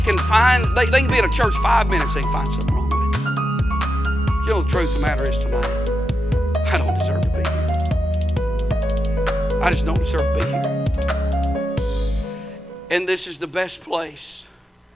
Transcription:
0.00 0.61 D#2 loud
0.00 1.06 D#3 medium
0.00 1.07 F#3 medium
0.00 1.07 A#3 medium
0.00 1.07 F#4 medium
0.00 closed hi-hat medium
0.06 0.16 C#6 medium
0.06 closed hi-hat medium
0.13 closed hi-hat medium
0.18 0.36 D#6 medium
0.18 clap loud
0.18 closed hi-hat medium
0.41 0.59 F6 medium
0.41 closed hi-hat medium
0.64 1.07 D#2 loud
0.64 1.06 D#6 medium
0.64 kick loud
0.64 closed hi-hat medium
0.87 closed hi-hat medium
1.09 1.42 G#1 loud
1.09 1.29 B1 loud
1.09 1.29 G#2 loud
1.09 1.29 D#3 loud
1.09 2.89 D#3 medium
1.09 4.69 G#3 medium
1.09 2.89 B3 medium
1.09 4.69 G#4 medium
1.09 1.41 B5 loud
1.09 kick loud
1.09 closed hi-hat medium
1.32 closed hi-hat soft
1.32 open hi-hat medium
1.40 2.13 G#1 loud
1.40 1.52 D#6 medium
1.40 kick loud
1.40 closed hi-hat medium
1.47 closed hi-hat medium
1.55 1.87 C#6 medium
1.55 closed hi-hat medium
1.77 closed hi-hat medium
1.89 1.98 B5 medium
2.00 2.18 C#6 medium
2.00 clap loud
2.00 closed hi-hat medium
2.12 2.41 F#1 loud
2.23 2.66 B5 medium
2.23 closed hi-hat medium
2.40 2.67 G#1 loud
2.46 closed hi-hat medium
2.53 closed hi-hat medium
2.61 closed hi-hat medium
2.68 3.15 C#2 loud
2.68 2.86 B5 medium
2.68 kick loud
2.91 4.71 F3 medium
2.91 4.71 C#4 medium
2.91 3.23 C#6 loud
2.91 closed hi-hat medium
3.14 3.57 C#3 loud
3.14 clap medium
3.14 open hi-hat medium
3.25 3.34 F6 medium
3.37 3.69 D#6 medium
3.37 closed hi-hat medium
3.59 4.25 C#2 loud
3.59 kick loud
3.59 closed hi-hat medium
3.70 3.79 C#6 medium
3.82 4.00 D#6 medium
3.82 clap loud
3.82 closed hi-hat medium
4.05 4.23 F6 medium
4.05 closed hi-hat medium
4.27 4.71 C#2 loud
4.27 4.70 C#6 medium
4.27 kick loud
4.27 closed hi-hat medium
4.50 closed hi-hat medium
4.73 5.06 G#1 loud
4.73 8.33 D#3 medium
4.73 6.53 G#3 medium
4.73 6.53 B3 medium
4.73 6.53 G#4 medium
4.73 5.05 B4 medium
4.73 kick loud
4.73 closed hi-hat medium
4.73 crash loud
4.96 closed hi-hat medium
5.07 6.05 G#1 loud
5.07 5.16 D#5 medium
5.07 kick loud
5.18 5.51 C#5 medium
5.18 closed hi-hat medium
5.26 closed hi-hat medium
5.34 closed hi-hat medium
5.41 closed hi-hat medium
5.52 5.61 B4 medium
5.63 5.81 C#5 medium
5.63 clap loud
5.63 closed hi-hat medium
5.87 6.29 B4 medium
5.87 closed hi-hat medium
6.09 6.31 G#1 loud
6.09 kick loud
6.09 closed hi-hat medium
6.32 6.90 D#2 loud
6.32 6.50 B4 medium
6.32 kick medium
6.32 closed hi-hat medium
6.55 8.35 F#3 medium
6.55 8.35 A#3 medium
6.55 8.35 F#4 medium
6.55 6.87 D#5 loud
6.55 closed hi-hat medium
6.77 closed hi-hat medium
6.88 7.21 F#2 loud
6.88 6.97 F#5 medium
7.00 7.32 D#5 medium
7.00 closed hi-hat medium
7.23 7.88 D#2 loud
7.23 kick loud
7.23 closed hi-hat medium
7.34 7.43 C#5 medium
7.46 7.64 D#5 medium
7.46 clap loud
7.46 closed hi-hat medium
7.68 7.86 F5 medium
7.68 closed hi-hat medium
7.74 closed hi-hat medium
7.80 closed hi-hat medium
7.85 closed hi-hat medium
7.91 8.35 D#2 loud
7.91 8.34 D#5 medium
7.91 kick loud
7.91 closed hi-hat medium
8.14 closed hi-hat medium
8.21 closed hi-hat medium
8.29 closed hi-hat medium
8.36 8.69 G#1 loud
8.36 10.17 D#3 medium
8.36 11.74 G#3 medium
8.36 10.17 B3 medium
8.36 11.74 G#4 medium
8.36 8.69 B4 loud
8.36 kick loud
8.36 closed hi-hat medium
8.59 closed hi-hat medium
8.71 9.18 G#1 loud
8.71 8.80 D#5 medium
8.71 kick loud
8.82 9.14 C#5 medium
8.82 closed hi-hat medium
8.90 closed hi-hat medium
8.97 closed hi-hat medium
9.05 closed hi-hat medium
9.16 9.46 F#1 loud
9.16 9.25 B4 medium
9.27 9.45 C#5 medium
9.27 clap loud
9.27 closed hi-hat medium
9.45 9.72 G#1 loud
9.50 9.93 B4 medium
9.50 closed hi-hat medium
9.73 9.95 G#1 loud
9.73 kick loud
9.73 closed hi-hat medium
9.95 10.43 C#2 loud
9.95 10.13 B4 medium
9.95 kick medium
9.95 closed hi-hat medium
10.18 11.76 F3 medium
10.18 11.76 C#4 medium
10.18 10.51 C#5 loud
10.18 closed hi-hat medium
10.41 10.84 C#3 loud
10.41 clap medium
10.41 closed hi-hat medium
10.53 10.62 F5 medium
10.64 10.96 D#5 medium
10.64 closed hi-hat medium
10.86 11.52 C#2 loud
10.86 kick loud
10.86 closed hi-hat soft
10.94 11.07 C#5 medium
10.94 closed hi-hat medium
11.02 closed hi-hat medium
11.09 11.27 D#5 medium
11.09 clap loud
11.09 closed hi-hat medium
11.32 11.50 F5 medium
11.32 closed hi-hat soft
11.43 closed hi-hat medium
11.55 11.76 C#5 medium
11.77 12.20 G#1 loud
11.77 11.99 D#3 medium
11.77 11.99 G#3 medium
11.77 11.99 B3 medium
11.77 11.99 G#4 medium
11.77 11.99 B4 medium
11.77 kick loud
11.77 crash medium

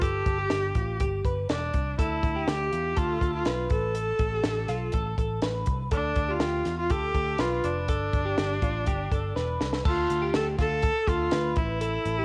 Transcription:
0.01 0.22 G1 loud
0.01 1.01 G4 medium
0.01 0.37 A4 medium
0.01 kick medium
0.01 closed hi-hat medium
0.26 0.47 G1 medium
0.26 kick medium
0.26 closed hi-hat medium
0.38 0.76 G4 medium
0.50 0.72 G1 medium
0.50 snare loud
0.50 closed hi-hat medium
0.75 1.02 A1 medium
0.75 1.00 F4 medium
0.75 kick medium
0.75 closed hi-hat medium
1.00 1.21 G1 medium
1.00 1.25 G4 medium
1.00 kick medium
1.00 closed hi-hat medium
1.25 1.45 G1 medium
1.25 1.49 B4 medium
1.25 kick medium
1.25 closed hi-hat medium
1.49 1.70 E1 medium
1.49 1.96 D4 medium
1.49 1.96 D5 medium
1.49 snare medium
1.49 closed hi-hat medium
1.74 1.94 C2 medium
1.74 kick medium
1.74 closed hi-hat medium
1.98 2.19 D2 medium
1.98 2.50 E4 medium
1.98 2.34 A4 medium
1.98 kick medium
1.98 closed hi-hat medium
2.23 2.43 D2 medium
2.23 kick medium
2.23 closed hi-hat medium
2.36 2.72 G4 medium
2.48 2.68 D2 medium
2.48 2.99 G4 medium
2.48 snare loud
2.48 closed hi-hat medium
2.72 2.93 E2 medium
2.72 2.97 F4 medium
2.72 closed hi-hat medium
2.97 3.17 D2 loud
2.97 3.34 F4 medium
2.97 3.20 A4 medium
2.97 kick medium
2.97 closed hi-hat medium
3.21 3.42 D2 medium
3.21 3.45 A4 medium
3.21 kick medium
3.21 closed hi-hat medium
3.34 3.69 F4 medium
3.45 3.67 B1 medium
3.45 3.95 B4 medium
3.45 snare medium
3.45 closed hi-hat medium
3.70 4.11 A1 medium
3.70 5.14 A4 medium
3.70 kick medium
3.70 closed hi-hat medium
3.95 4.32 A4 medium
3.95 closed hi-hat medium
4.19 4.40 A1 medium
4.19 kick medium
4.19 closed hi-hat medium
4.32 4.67 G4 medium
4.44 4.65 A1 medium
4.44 snare loud
4.44 closed hi-hat medium
4.68 4.89 B1 medium
4.68 4.94 F4 medium
4.68 snare soft
4.68 closed hi-hat medium
4.92 5.14 A1 medium
4.92 5.17 A4 medium
4.92 kick medium
4.92 closed hi-hat medium
5.18 5.38 A1 medium
5.18 5.43 A4 medium
5.18 kick medium
5.18 closed hi-hat medium
5.42 5.63 A1 medium
5.42 5.89 B4 medium
5.42 snare medium
5.42 closed hi-hat medium
5.66 5.88 C2 medium
5.66 kick medium
5.66 closed hi-hat medium
5.91 6.12 D2 loud
5.91 6.32 D4 medium
5.91 6.27 A4 medium
5.91 kick medium
5.91 closed hi-hat medium
6.16 6.37 D2 medium
6.16 kick medium
6.16 closed hi-hat medium
6.29 6.78 F4 medium
6.29 6.66 G4 medium
6.40 6.61 D2 medium
6.40 snare loud
6.40 closed hi-hat medium
6.65 6.90 E2 medium
6.65 6.91 F4 medium
6.65 snare soft
6.65 closed hi-hat medium
6.79 6.92 F4 medium
6.90 7.11 D2 medium
6.90 7.41 G4 loud
6.90 7.14 A4 medium
6.90 kick medium
6.90 closed hi-hat medium
7.14 7.35 D2 medium
7.14 7.39 A4 medium
7.14 kick medium
7.14 closed hi-hat medium
7.38 7.60 B1 medium
7.38 7.66 F4 medium
7.38 7.86 B4 medium
7.38 snare loud
7.38 closed hi-hat medium
7.64 7.89 F1 medium
7.64 9.61 D4 medium
7.64 closed hi-hat medium
7.88 8.09 G1 medium
7.88 8.24 A4 loud
7.88 kick medium
7.88 closed hi-hat medium
8.13 8.34 G1 medium
8.13 kick medium
8.13 closed hi-hat medium
8.25 8.60 G4 medium
8.38 8.58 G1 medium
8.38 snare loud
8.38 closed hi-hat medium
8.62 8.89 A1 medium
8.62 8.87 F4 medium
8.62 kick medium
8.62 closed hi-hat medium
8.86 9.07 G1 loud
8.86 9.12 G4 medium
8.86 kick medium
8.86 closed hi-hat medium
9.11 9.32 G1 medium
9.11 9.36 A4 medium
9.11 kick medium
9.11 closed hi-hat medium
9.36 9.57 E1 medium
9.36 9.82 B4 medium
9.36 snare soft
9.61 9.81 C2 medium
9.61 snare medium
9.73 snare medium
9.85 10.06 D2 medium
9.85 10.32 F4 medium
9.85 10.20 A4 loud
9.85 kick loud
9.85 crash medium
10.10 10.30 D2 medium
10.10 closed hi-hat medium
10.22 10.57 G4 medium
10.34 10.55 D2 medium
10.34 10.46 A4 loud
10.34 snare loud
10.34 closed hi-hat medium
10.58 10.89 D2 medium
10.58 10.83 F4 medium
10.58 11.10 A4 loud
10.58 kick medium
10.58 snare soft
10.58 closed hi-hat medium
10.82 11.07 A4 medium
10.82 kick loud
10.82 closed hi-hat medium
11.07 11.28 D2 medium
11.07 11.59 F4 loud
11.07 11.32 A4 medium
11.07 kick medium
11.07 closed hi-hat medium
11.31 11.53 D2 loud
11.31 11.79 B4 medium
11.31 snare medium
11.31 closed hi-hat medium
11.56 11.97 A1 medium
11.56 12.24 E4 medium
11.56 kick loud
11.56 closed hi-hat medium
11.81 12.16 A4 medium
11.81 closed hi-hat loud
12.05 12.24 A1 medium
12.05 closed hi-hat medium
12.19 12.24 G4 medium

